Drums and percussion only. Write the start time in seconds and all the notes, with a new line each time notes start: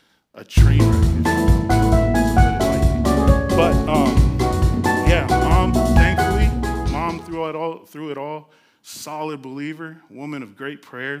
0.57 kick, closed hi-hat
0.80 cross-stick, closed hi-hat
0.92 closed hi-hat
1.03 kick, closed hi-hat
1.14 high conga
1.25 cross-stick, closed hi-hat, low conga
1.37 closed hi-hat
1.48 kick, closed hi-hat
1.70 cross-stick, closed hi-hat, low conga
1.82 closed hi-hat
1.92 kick, closed hi-hat
2.05 high conga
2.15 closed hi-hat, high conga, low conga
2.27 closed hi-hat, high conga
2.38 kick, closed hi-hat
2.61 cross-stick, closed hi-hat
2.72 closed hi-hat
2.82 kick, closed hi-hat
2.95 high conga
3.05 cross-stick, closed hi-hat, low conga
3.17 closed hi-hat
3.27 kick, closed hi-hat
3.49 cross-stick, closed hi-hat, low conga
3.62 closed hi-hat
3.72 kick, closed hi-hat
3.94 closed hi-hat, high conga, low conga
4.06 cross-stick, closed hi-hat, high conga
4.17 kick, closed hi-hat
4.39 cross-stick, closed hi-hat
4.52 closed hi-hat
4.62 kick, closed hi-hat
4.74 high conga
4.84 cross-stick, closed hi-hat
4.97 closed hi-hat
5.06 kick, closed hi-hat
5.29 cross-stick, closed hi-hat, low conga
5.41 closed hi-hat
5.51 kick, closed hi-hat
5.63 high conga
5.73 closed hi-hat, high conga, low conga
5.85 closed hi-hat, high conga
5.96 kick, closed hi-hat
6.19 cross-stick, closed hi-hat
6.30 closed hi-hat
6.41 kick, closed hi-hat
6.52 high conga
6.63 cross-stick, closed hi-hat, low conga
6.75 closed hi-hat
6.85 kick, snare, high conga
7.08 snare, low conga
7.31 kick, snare
7.42 snare
7.52 snare, high conga, low conga
7.65 snare